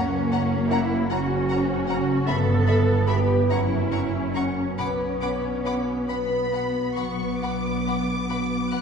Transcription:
Already playing: double bass section F#1, harp F#2 C#4, viola section A#3, cello section C#4
0.32 harp C#4, violin section F#5 A#5
0.71 cello section E4, harp F#4, violin section F#5 A#5
1.10 double bass section F#1, viola section C#4, cello section F#4, harp A#4, violin section F#5 A#5
1.49 harp F#4, violin section F#5 A#5
1.89 harp C#3, violin section F#5 A#5
2.28 double bass section G1, harp G2, viola section B3, cello section A4, violin section E5 B5
2.67 harp B3, violin section E5 B5
3.07 harp E4 B4, cello section G4, violin section E5 B5
3.50 double bass section F#1, harp F#2, viola section C#4, cello section E4, violin section F#5 A#5 C#6
3.92 harp C#4, violin section F#5 A#5 C#6
4.35 cello section C#4, harp F#4 A#4, violin section F#5 A#5 C#6
4.78 double bass section B1, harp B2, viola section B3, cello section C#4, violin section F#5 B5 D6
5.21 harp D4, violin section F#5 B5 D6
5.65 harp F#4, violin section F#5 B5 D6
6.08 double bass section B1, cello section B3, harp B4, violin section F#5 B5
6.52 harp F#4, violin section F#5 B5
6.95 harp F#3, violin section F#5 B5 C#6
7.41 double bass section B1, harp D4, violin section F#5 B5 D6
7.86 harp F#3, violin section F#5 B5
8.29 harp F#4, violin section F#5 B5
8.71 double bass section B1, harp B4, violin section F#5 B5 F#6

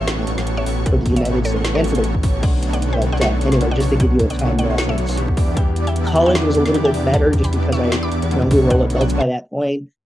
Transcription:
Already playing: ambient pad G3 A3 C#4
0.00 detuned saw bass A1, supersaw synth B3 F#4 G4 A4 C#5, synth pluck C#5 E5, digital synth lead C#5
0.08 snare, closed hi-hat
0.27 detuned saw bass A1, supersaw synth B3 F#4 G4 A4 C#5, digital synth lead C#5, closed hi-hat
0.38 detuned saw bass A1, supersaw synth B3 F#4 G4 A4 C#5, digital synth lead C#5, snare, closed hi-hat
0.47 closed hi-hat
0.57 synth pluck C#5 E5
0.66 detuned saw bass A1, supersaw synth B3 F#4 G4 A4 C#5, digital synth lead C#5, open hi-hat
0.86 detuned saw bass A1, supersaw synth B3 F#4 G4 A4 C#5, synth pluck A4 F#5, digital synth lead C#5, kick, closed hi-hat
1.06 kick, closed hi-hat
1.16 synth pluck C#5 E5, closed hi-hat
1.25 closed hi-hat
1.45 synth pluck A4 C#5, closed hi-hat
1.56 detuned saw bass A1, supersaw synth B3 F#4 G4 A4 C#5, digital synth lead C#5
1.65 snare, closed hi-hat
1.75 synth pluck A4 C#5
1.84 detuned saw bass A1, supersaw synth B3 F#4 G4 A4 C#5, digital synth lead C#5, closed hi-hat
1.95 detuned saw bass A1, supersaw synth B3 F#4 G4 A4 C#5, digital synth lead C#5, closed hi-hat
2.04 closed hi-hat
2.15 kick
2.23 detuned saw bass A1, supersaw synth B3 F#4 G4 A4 C#5, digital synth lead C#5, kick, open hi-hat
2.41 detuned saw bass B1, felt piano D3 A3 B3 C#5, ambient pad D3 B3, digital synth lead C#5, synth pluck D5 F#5, kick, closed hi-hat, crash
2.45 felt piano F#4
2.63 closed hi-hat
2.73 synth pluck D5 F#5, closed hi-hat
2.82 closed hi-hat
2.93 synth pluck B4 G5
3.02 closed hi-hat
3.12 detuned saw bass B1, supersaw synth B3 D4 F#4 A4 C#5, digital synth lead C#5, synth pluck D5 F#5
3.21 snare, closed hi-hat
3.41 detuned saw bass B1, supersaw synth B3 D4 F#4 A4 C#5, digital synth lead C#5, closed hi-hat
3.52 detuned saw bass B1, supersaw synth B3 D4 F#4 A4 C#5, digital synth lead C#5, snare, closed hi-hat
3.60 felt piano D3 A3 B3 C#4 F#4, closed hi-hat
3.71 synth pluck D5 F#5
3.80 detuned saw bass B1, supersaw synth B3 D4 F#4 A4 C#5, digital synth lead C#5, open hi-hat
3.98 detuned saw bass B1, felt piano D3 A3 B3 F#4 C#5, supersaw synth B3 D4 F#4 A4 C#5, digital synth lead C#5, synth pluck D5 F#5, kick, closed hi-hat
4.19 kick, closed hi-hat
4.30 synth pluck D5 F#5, closed hi-hat
4.39 closed hi-hat
4.59 synth pluck D5 F#5, closed hi-hat
4.70 detuned saw bass B1, supersaw synth B3 D4 F#4 A4 C#5, digital synth lead C#5
4.78 snare, closed hi-hat
4.89 synth pluck C#5 E5
4.98 detuned saw bass B1, supersaw synth B3 D4 F#4 A4 C#5, digital synth lead C#5, closed hi-hat
5.09 detuned saw bass B1, supersaw synth B3 D4 F#4 A4 C#5, digital synth lead C#5, closed hi-hat
5.17 felt piano E3 G3 B3 D4 G4, closed hi-hat
5.28 kick
5.37 detuned saw bass E2, ambient pad E3 B3 D4 G4, supersaw synth B3 D4 E4 G4 D5, digital synth lead D5, kick, open hi-hat
5.55 detuned saw bass E2, felt piano E3 G3 B3 D4 G4, digital synth lead D5, synth pluck E5 G5, kick, closed hi-hat
5.76 closed hi-hat
5.87 synth pluck E5 G5, closed hi-hat
5.96 closed hi-hat
6.07 synth pluck F#5 A5
6.16 closed hi-hat
6.26 detuned saw bass E2, supersaw synth B3 D4 E4 G4 D5, digital synth lead D5, synth pluck E5 G5
6.35 snare, closed hi-hat
6.55 detuned saw bass E2, supersaw synth B3 D4 E4 G4 D5, digital synth lead D5, closed hi-hat
6.66 detuned saw bass E2, supersaw synth B3 D4 E4 G4 D5, digital synth lead D5, snare, closed hi-hat
6.73 felt piano E3 G3 B3 D4 G4, closed hi-hat
6.85 synth pluck E5 G5
6.94 detuned saw bass E2, supersaw synth B3 D4 E4 G4 D5, digital synth lead D5, open hi-hat
7.12 detuned saw bass E2, felt piano E3 G3 B3 D4 G4, supersaw synth B3 D4 E4 G4 D5, digital synth lead D5, synth pluck F#5 A5, kick, closed hi-hat
7.33 kick, closed hi-hat
7.44 synth pluck G5 B5, closed hi-hat
7.53 closed hi-hat
7.72 synth pluck E5 C#6, closed hi-hat
7.83 detuned saw bass E2, supersaw synth B3 D4 E4 G4 D5, digital synth lead D5
7.92 snare, closed hi-hat
8.03 synth pluck B5 D6
8.12 detuned saw bass E2, supersaw synth B3 D4 E4 G4 D5, digital synth lead D5, closed hi-hat
8.22 detuned saw bass E2, supersaw synth B3 D4 E4 G4 D5, digital synth lead D5, closed hi-hat
8.30 felt piano D3 A3 B3 C#4 F#4, closed hi-hat
8.42 kick
8.51 detuned saw bass B1, ambient pad D3 A3, supersaw synth B3 D4 F#4 A4 C#5, digital synth lead C#5, kick, open hi-hat
8.68 detuned saw bass B1, felt piano D3 A3 B3 F#4 C#5, supersaw synth B3 F#4, digital synth lead C#5, synth pluck D5 F#5, kick, closed hi-hat
8.90 closed hi-hat
9.01 synth pluck D5 F#5, closed hi-hat
9.10 closed hi-hat

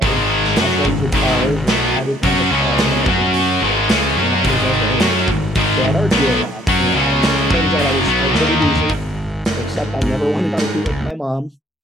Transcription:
0.02 picked electric bass G#1, distorted electric guitar G#2 D#3 G#3, kick, open hi-hat
0.45 snare
0.56 picked electric bass F#2, distorted electric guitar F#3 C#4 F#4, snare, open hi-hat
0.85 picked electric bass G#1, distorted electric guitar G#2 D#3, kick
1.12 picked electric bass G#1, distorted electric guitar G#2 D#3 G#3, kick, open hi-hat
1.26 snare
1.38 picked electric bass G#1, distorted electric guitar G#2 D#3
1.67 picked electric bass B1, distorted electric guitar B2 F#3 B3, snare, open hi-hat
1.96 muted picked electric bass stroke, muted overdriven electric guitar stroke, muted distorted electric guitar stroke
2.23 picked electric bass F#2, distorted electric guitar F#3 C#4 F#4, kick, open hi-hat
2.51 picked electric bass C#2, distorted electric guitar C#3 G#3 C#4
2.78 snare, open hi-hat
3.06 picked electric bass F#2, distorted electric guitar F#3 C#4 F#4, kick
3.34 open hi-hat
3.62 picked electric bass G#1, distorted electric guitar G#2 D#3 G#3
3.89 picked electric bass C#2, distorted electric guitar C#3 G#3 C#4, snare, open hi-hat
4.17 picked electric bass F#2, distorted electric guitar F#3 C#4 F#4
4.44 picked electric bass G#1, distorted electric guitar G#2 D#3 G#3, kick, open hi-hat
5.00 picked electric bass F#2, distorted electric guitar F#3 C#4 F#4, snare, open hi-hat
5.28 picked electric bass G#1, distorted electric guitar G#2 D#3, kick
5.55 picked electric bass G#1, distorted electric guitar G#2 D#3 G#3, kick, open hi-hat
5.83 picked electric bass G#1, distorted electric guitar G#2 D#3
6.11 picked electric bass B1, distorted electric guitar B2 F#3 B3, snare, open hi-hat
6.39 muted picked electric bass stroke, muted distorted electric guitar stroke, muted overdriven electric guitar stroke
6.67 picked electric bass F#2, distorted electric guitar F#3 C#4 F#4, kick, open hi-hat
6.95 picked electric bass C#2, distorted electric guitar C#3 G#3 C#4
7.23 snare, open hi-hat
7.50 picked electric bass F#2, distorted electric guitar F#3 C#4 F#4, kick
7.79 picked electric bass F#1, distorted electric guitar F#2 C#3 F#3, open hi-hat
8.06 picked electric bass B1, distorted electric guitar B2 F#3 B3
8.34 picked electric bass D#2, distorted electric guitar D#3 A#3 D#4, snare
8.49 high tom
8.62 mid tom
8.75 floor tom
8.89 picked electric bass G#1, kick, open hi-hat
9.45 picked electric bass F#1, snare, open hi-hat
9.75 picked electric bass G#1, snare
10.01 picked electric bass G#2, kick, open hi-hat
10.57 snare, open hi-hat
10.85 picked electric bass C#2, kick

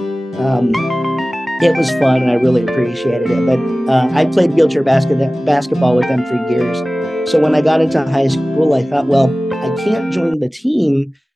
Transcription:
Already playing: steel-string acoustic guitar G3 D4 G4 B4
0.33 steel-string acoustic guitar G3 D4 G4 B4
0.74 steel-string acoustic guitar C3 E3 G3 C4 E4 C5, pedal steel guitar D6
0.90 pedal steel guitar C6
1.04 pedal steel guitar C6
1.18 steel-string acoustic guitar G3 C4 E4 C5, pedal steel guitar A#5
1.33 pedal steel guitar A5
1.47 pedal steel guitar A#5
1.59 steel-string acoustic guitar C3 E3 G3 C4 E4 C5, pedal steel guitar A5
1.75 pedal steel guitar G5
1.88 pedal steel guitar D#5
2.01 steel-string acoustic guitar G3 C4 E4 C5, pedal steel guitar G5
2.16 pedal steel guitar G5
2.43 steel-string acoustic guitar F3 A3 C4 F4 A4
2.68 pedal steel guitar F4 D5
2.84 steel-string acoustic guitar A3 C4 F4 A4, pedal steel guitar F4 C5
3.25 steel-string acoustic guitar F3 A3 C4 F4 A4, pedal steel guitar C4 A4
3.51 pedal steel guitar A#3 G4
3.66 steel-string acoustic guitar A3 C4 F4 A4
3.92 pedal steel guitar C4 G4, steel-string acoustic guitar C4 F4 A4
4.08 steel-string acoustic guitar C3 E3 G3 C4 E4 C5
4.50 steel-string acoustic guitar G3 C4 E4 C5
4.91 steel-string acoustic guitar C3 E3 G3 C4 E4 C5
5.33 steel-string acoustic guitar G3 C4 E4 C5
5.74 steel-string acoustic guitar F3 A3 C4 F4 A4
5.99 steel-string acoustic guitar C4 F4 A4, pedal steel guitar A#4 G5
6.15 steel-string acoustic guitar A3 C4 F4 A4, pedal steel guitar A4 F5
6.58 steel-string acoustic guitar F3 A3 C4 F4 A4, pedal steel guitar F4 D5
6.86 pedal steel guitar E4 C5
7.01 steel-string acoustic guitar A3 C4 F4 A4
7.27 pedal steel guitar E4 C5
7.43 steel-string acoustic guitar C3 E3 G3 C4 E4 C5
7.68 steel-string acoustic guitar G3 C4 E4 C5
7.86 steel-string acoustic guitar G3 C4 E4 C5
8.28 steel-string acoustic guitar C3 E3 G3 C4 E4 C5
8.70 steel-string acoustic guitar G3 C4 E4 C5
8.95 steel-string acoustic guitar G3 C4 E4 C5
9.11 steel-string acoustic guitar F3 A3 C4 F4 A4
9.51 steel-string acoustic guitar A3 C4 F4 A4, pedal steel guitar C5 A5
9.77 pedal steel guitar A#4 G5
9.94 steel-string acoustic guitar F3 C4 F4

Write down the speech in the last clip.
Um, it was fun and I really appreciated it. But uh, I played wheelchair basket basketball with them for years. So when I got into high school, I thought, well, I can't join the team,